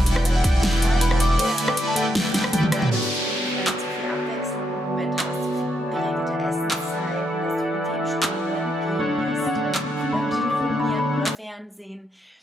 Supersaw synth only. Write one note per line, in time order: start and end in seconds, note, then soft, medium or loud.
0.00 0.42 E3 medium
0.00 0.42 E4 medium
0.00 0.42 D5 medium
0.00 0.42 F#5 medium
0.00 0.42 G5 medium
0.44 1.37 E3 medium
0.44 1.37 E4 medium
0.44 1.37 D5 medium
0.44 1.37 F#5 medium
0.44 1.37 G5 loud
1.39 1.94 A3 medium
1.39 1.94 E4 medium
1.39 1.94 B4 medium
1.39 1.94 D5 medium
1.39 1.94 B5 loud
1.96 2.89 A3 medium
1.96 2.89 E4 medium
1.96 2.89 B4 medium
1.96 2.89 D5 medium
1.96 2.89 G5 medium
2.91 5.93 B3 medium
2.91 5.93 F#4 medium
2.91 5.93 C#5 medium
2.91 5.93 D5 medium
2.91 5.93 A5 medium
5.95 8.96 E3 medium
5.95 8.96 E4 medium
5.95 8.96 A4 medium
5.95 8.96 D5 medium
5.95 8.97 F#5 medium
8.99 11.35 D3 medium
8.99 11.35 D4 medium
8.99 11.35 A4 medium
8.99 11.35 C#5 medium
8.99 11.35 F#5 medium